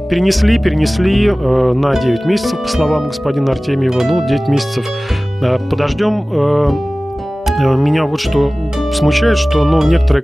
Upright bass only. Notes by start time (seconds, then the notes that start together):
Already playing: B1
0.35 C#2
1.14 B1
1.94 E2
2.43 muted upright bass stroke
2.73 D#2
3.21 muted upright bass stroke
3.52 F#2
4.31 A2
5.10 G2
5.88 A2
6.66 F#2
7.16 muted upright bass stroke
7.46 E2
8.24 B1
9.03 C#2
9.82 C2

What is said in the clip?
перенесли, перенесли э, на 9 месяцев, по словам господина Артемьева. Ну, 9 месяцев э, подождем. Э, Э, меня вот что смущает, что ну, некоторые